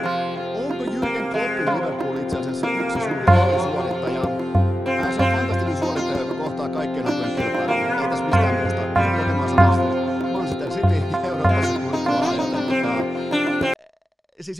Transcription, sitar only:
0.03 0.35 F3 medium
0.37 0.68 F4 soft
0.69 1.00 F4 soft
1.02 1.33 A#3 loud
1.34 1.68 G#3 medium
1.67 1.97 F3 medium
1.98 2.29 F4 soft
2.31 2.61 F4 soft
2.63 2.95 A#3 medium
2.96 3.28 G#3 medium
3.27 4.19 F3 medium
3.27 3.44 F4 soft
3.45 3.59 F4 soft
3.60 3.75 F4 soft
3.76 3.91 F4 soft
3.92 4.07 F4 soft
4.09 4.23 F4 soft
4.24 4.38 F4 soft
4.39 4.69 F4 soft
4.86 5.18 C4 medium
5.05 5.33 F4 soft
5.19 5.84 C4 loud
5.36 5.51 F4 soft
5.52 5.65 F4 soft
5.66 5.95 F4 soft
5.82 5.96 D#4 medium
5.96 6.12 F4 loud
6.13 6.43 F4 soft
6.78 7.06 F4 soft
7.06 7.39 D4 loud
7.23 7.52 F4 soft
7.37 7.68 C4 loud
7.54 7.84 F4 soft
7.68 8.31 A#3 medium
7.86 8.15 F4 soft
8.17 8.47 F4 soft
8.31 8.96 G#3 medium
8.49 8.63 F4 soft
8.65 8.94 F4 soft
8.96 9.60 G3 medium
9.13 9.28 F4 soft
9.29 9.44 F4 soft
9.46 9.73 F4 soft
9.60 10.49 F3 medium
9.78 9.90 F4 soft
9.91 10.06 F4 soft
10.08 10.22 F4 soft
10.24 10.38 F4 soft
10.40 10.67 F4 soft
10.70 10.86 F4 soft
10.87 11.00 F4 soft
11.02 11.29 F4 soft
11.32 11.60 F4 soft
11.49 11.63 G#3 medium
11.62 11.74 F4 loud
11.76 12.05 F4 soft
11.93 12.08 D#4 medium
12.08 12.21 D4 medium
12.22 12.38 F4 medium
12.39 12.53 D#4 medium
12.54 12.69 D4 medium
12.70 12.83 C4 medium
12.83 12.98 A#3 medium
13.00 13.14 F4 soft
13.15 13.43 F4 soft
13.32 13.62 D4 loud
13.47 13.74 F4 soft
13.62 13.74 C4 loud

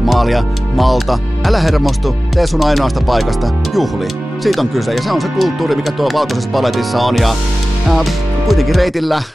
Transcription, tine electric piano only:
0.00 0.14 F3 medium
0.00 0.14 C4 medium
0.00 0.14 D#4 medium
0.00 0.14 G4 medium
0.00 0.13 A#4 medium
0.12 1.47 G3 medium
0.12 1.48 D4 medium
0.12 1.48 F4 medium
0.12 1.48 A4 medium
0.12 1.48 A#4 medium
2.76 3.13 D#3 medium
2.76 3.13 A#3 medium
2.76 3.13 F4 medium
2.76 3.13 G4 medium
2.76 3.13 C#5 medium
3.20 3.55 D#3 medium
3.20 3.56 A#3 medium
3.20 3.56 F4 medium
3.20 3.56 G4 medium
3.20 3.56 A4 medium
3.64 5.00 D3 medium
3.64 5.01 A3 medium
3.64 5.01 D#4 medium
3.64 5.01 F#4 medium
3.64 5.01 C5 medium
4.98 5.20 C6 medium
5.22 5.40 A5 medium
5.42 6.06 A5 medium
6.10 6.29 F#5 medium
6.29 6.66 G#2 medium
6.29 6.66 G#3 medium
6.29 6.66 B3 medium
6.29 6.66 F#4 medium
6.29 6.66 A#4 medium
6.29 6.52 F5 medium
6.54 6.73 D#5 medium
6.73 7.08 G#2 medium
6.73 7.08 G#3 medium
6.73 7.08 B3 medium
6.73 7.09 F#4 medium
6.73 7.09 A#4 loud
6.73 7.15 C#5 medium
7.17 7.87 G3 medium
7.17 7.87 D4 medium
7.17 7.87 F4 medium
7.17 7.87 A4 medium
7.17 7.88 A#4 loud
8.05 8.90 G3 medium
8.05 8.90 D4 medium
8.05 8.90 F4 medium
8.05 8.90 A4 medium
8.05 8.90 A#4 medium

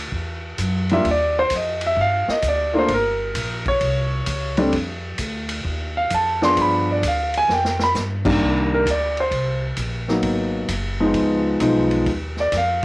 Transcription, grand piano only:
0.91 1.04 G3 medium
0.91 1.04 A#3 medium
0.91 1.05 D4 medium
0.91 1.05 F4 medium
0.91 1.06 E5 medium
1.11 1.38 D5 medium
1.39 1.52 C5 medium
1.56 1.84 D#5 medium
1.86 1.99 E5 medium
2.01 2.29 F5 medium
2.30 2.44 D#5 medium
2.48 2.76 D5 medium
2.74 2.88 A3 medium
2.74 2.88 A#3 medium
2.74 2.88 D4 medium
2.74 2.88 F4 medium
2.78 2.91 C5 medium
2.94 3.65 A#4 medium
3.68 4.70 C#5 medium
4.58 4.72 G3 medium
4.58 4.72 A3 medium
4.58 4.72 C4 medium
4.58 4.72 D4 medium
5.97 6.11 F5 medium
6.14 6.42 A5 medium
6.42 7.00 F3 medium
6.42 7.00 B3 medium
6.42 7.00 D4 medium
6.42 7.00 G#4 medium
6.42 6.58 C6 loud
6.62 6.89 B5 medium
6.92 7.04 D5 medium
7.08 7.35 F5 medium
7.38 7.50 G#5 loud
7.53 7.80 G5 medium
7.83 7.91 B5 loud
8.25 8.83 C2 medium
8.25 8.83 D#3 medium
8.25 8.83 G3 medium
8.25 8.83 A#3 medium
8.25 8.83 D4 medium
8.74 8.87 A#4 medium
8.90 9.18 D5 medium
9.20 9.61 C5 medium
10.09 10.67 F#3 medium
10.09 10.66 A#3 medium
10.09 10.67 B3 medium
10.09 10.67 D#4 medium
11.00 11.58 F3 medium
11.00 11.58 G#3 medium
11.00 11.58 B3 medium
11.00 11.58 D#4 medium
11.61 12.07 F3 medium
11.61 12.07 G#3 medium
11.61 12.07 B3 medium
11.61 12.07 D#4 medium
12.40 12.54 D5 medium
12.57 12.85 F5 medium

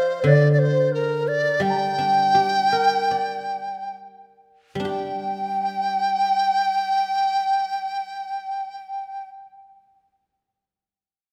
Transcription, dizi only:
0.00 0.28 C5 medium
0.27 0.51 D5 medium
0.52 0.61 D5 soft
0.59 0.92 C5 medium
0.94 1.29 A#4 medium
1.28 1.64 D5 medium
1.62 3.97 G5 medium
4.86 9.28 G5 medium

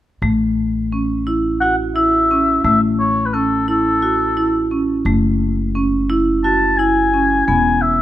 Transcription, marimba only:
0.22 0.75 A3 medium
0.92 1.18 C#4 soft
1.27 1.53 E4 medium
1.62 1.88 F#4 soft
1.96 2.22 E4 medium
2.31 2.57 C#4 medium
2.65 3.17 A3 medium
3.34 3.60 C#4 medium
3.68 3.94 E4 medium
4.02 4.29 F#4 medium
4.37 4.63 E4 medium
4.71 4.97 C#4 medium
5.06 5.58 A3 medium
5.75 6.01 C#4 medium
6.10 6.36 E4 medium
6.44 6.71 F#4 medium
6.79 7.05 E4 medium
7.14 7.40 C#4 medium
7.48 8.01 B3 medium

